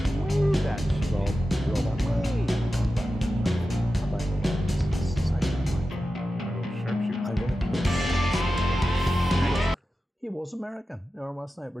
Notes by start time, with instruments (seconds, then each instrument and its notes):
0.05 fingered electric bass G1, distorted electric guitar G2 D3, kick, closed hi-hat
0.28 fingered electric bass G1, distorted electric guitar G2 D3, closed hi-hat
0.53 fingered electric bass G1, distorted electric guitar G2 E3, snare, closed hi-hat
0.78 fingered electric bass E1, distorted electric guitar G2 D3, closed hi-hat
0.90 kick
1.02 fingered electric bass F1, distorted electric guitar F2 C3, kick, closed hi-hat
1.27 fingered electric bass F1, distorted electric guitar F2 D#3, kick, closed hi-hat
1.51 fingered electric bass C2, distorted electric guitar F2 D3, snare, closed hi-hat
1.75 fingered electric bass A1, distorted electric guitar F2 C3, closed hi-hat
2.00 fingered electric bass A#1, distorted electric guitar A#2 F3, kick, closed hi-hat
2.23 fingered electric bass A#1, distorted electric guitar A#2 F3, closed hi-hat
2.48 fingered electric bass A#1, distorted electric guitar A#2 G3, snare, closed hi-hat
2.73 fingered electric bass A#1, distorted electric guitar A#2 F3, closed hi-hat
2.85 kick
2.97 fingered electric bass A#1, distorted electric guitar A#2 G#3, kick, closed hi-hat
3.21 fingered electric bass A#1, distorted electric guitar A#2 G#3, kick, closed hi-hat
3.45 fingered electric bass F2, distorted electric guitar A#2 G3, snare, closed hi-hat
3.70 fingered electric bass A#1, distorted electric guitar A#2 F3, closed hi-hat
3.95 fingered electric bass G1, distorted electric guitar G2 D3, kick, closed hi-hat
4.19 fingered electric bass G1, distorted electric guitar G2 D3, closed hi-hat
4.43 fingered electric bass G1, distorted electric guitar G2 E3, snare, closed hi-hat
4.68 fingered electric bass E1, distorted electric guitar G2 D3, closed hi-hat
4.81 kick
4.91 fingered electric bass F1, distorted electric guitar F2 C3, kick, closed hi-hat
5.16 fingered electric bass F1, distorted electric guitar F2 D#3, kick, closed hi-hat
5.42 fingered electric bass C2, distorted electric guitar F2 D3, snare, closed hi-hat
5.66 fingered electric bass F1, distorted electric guitar F2 C3, closed hi-hat
5.90 distorted electric guitar A#2 F3
6.15 distorted electric guitar A#2 F3
6.40 distorted electric guitar A#2 G3
6.63 distorted electric guitar A#2 F3
6.88 distorted electric guitar A#2 G#3
7.13 distorted electric guitar A#2 G#3
7.37 distorted electric guitar A#2 G3, kick
7.49 kick
7.61 distorted electric guitar A#2 F3, kick
7.73 snare
7.84 fingered electric bass F1, overdriven electric guitar F2 C3, distorted electric guitar F3 A3 C4 F4 A4, lead electric guitar D5, kick, crash
8.09 fingered electric bass F1, ride
8.33 fingered electric bass F1, overdriven electric guitar F2 C3, distorted electric guitar F3 A3 C4 F4 A4, lead electric guitar C5, snare, ride
8.57 fingered electric bass F1, overdriven electric guitar F2 C3, distorted electric guitar F3 A3 C4 F4 A4, ride
8.82 fingered electric bass F1, overdriven electric guitar F2 C3, distorted electric guitar F3 A3 C4 F4 A4, lead electric guitar C5, kick, ride
9.07 fingered electric bass F1, kick, ride
9.30 fingered electric bass F1, overdriven electric guitar F2 C3, distorted electric guitar F3 A3 C4 F4 A4, lead electric guitar G#4 B4, snare, ride
9.55 fingered electric bass F1, overdriven electric guitar F2 C3, distorted electric guitar F3 A3 C4 F4 A4, lead electric guitar C5 E5, ride